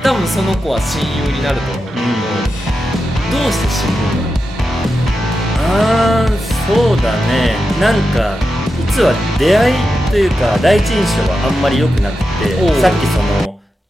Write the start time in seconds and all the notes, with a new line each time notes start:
0.04 A1 A2 E3 A3, snare, ride
0.29 ride
0.53 kick, ride
0.77 E1 E2 B2 E3, kick, ride
1.01 snare, ride
1.26 B1 B2 F#3 B3, kick, ride
1.39 snare
1.49 C2 C3 G3 C4, kick, ride
1.74 ride
1.97 A2 E3 A3
2.45 kick, crash
2.67 E1 E2 B2 E3, kick, crash
2.92 E1 E2 B2, snare, crash
3.15 A1 A2 E3 A3, kick, crash
3.41 crash
3.62 G1 G2 D3 G3, kick, crash
3.86 F#1 F#2 C#3 F#3, snare, crash
4.10 E1 E2 B2, crash
4.35 kick, crash
4.59 E1 E2 B2 E3, kick, crash
4.84 E1 E2 B2, snare, crash
5.06 A1 A2 E3 A3, kick, crash
5.32 crash
5.55 G1 G2 D3 G3, kick, crash
5.77 F#1 F#2 C#3 F#3, snare, crash
6.02 E1 E2 B2, crash
6.27 kick, crash
6.51 E1 E2 B2 E3, kick, crash
6.74 E1 E2 B2, snare, crash
6.98 A1 A2 E3 A3, kick, crash
7.23 crash
7.45 G1 G2 D3 G3, kick, crash
7.68 G1 G2 D3 G3, snare, crash
7.94 crash
8.17 kick, crash
8.41 E1 E2 B2 E3, kick, crash
8.63 E1 E2 B2, snare, crash
8.88 A1 A2 E3 A3, kick, crash
9.14 crash
9.34 G1 G2 D3 G3, kick, crash
9.59 G1 G2 D3 G3, snare
9.84 mid tom
9.95 floor tom
10.07 kick, crash
10.31 E1 E2 B2 E3, kick, crash
10.55 E1 E2 B2, snare, crash
10.78 A1 A2 E3 A3, kick, crash
11.02 crash
11.26 G1 G2 D3 G3, kick, crash
11.49 F#1 F#2 C#3 F#3, snare, crash
11.72 E1 E2 B2, crash
11.97 kick, crash
12.21 E1 E2 B2 E3, kick, crash
12.44 E1 E2 B2, snare, crash
12.67 A1 A2 E3 A3, kick, crash
12.92 crash
13.16 G2 D3 G3, kick, crash
13.40 F#2 C#3 F#3, snare, crash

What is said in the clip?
多分その子は親友になると思うんだけど、うんうんうん。どうして親友なの？あー、そうだね。なんか、実は出会いというか、第一印象はあんまり良くなくおて、う。さっきその、